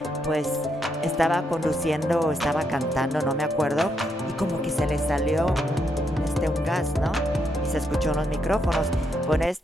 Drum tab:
HH |xxxxxxx-xxxxxx-x|xxxxxxx-xxxxxx-x|xxxxxxo-xxxxxx-x|xxxxxxx-xxxxxx-x|
CP |--------x-------|--------x-------|------x-x-------|--------x-------|
BD |----------------|----------------|----------------|o------o--o---o-|

HH |xxxxxxx-xxxxxx-x|xxxxxxx-xxxxxx-x|
CP |--------x-------|--------x-------|
BD |o-----oo--o-----|o------o--o---o-|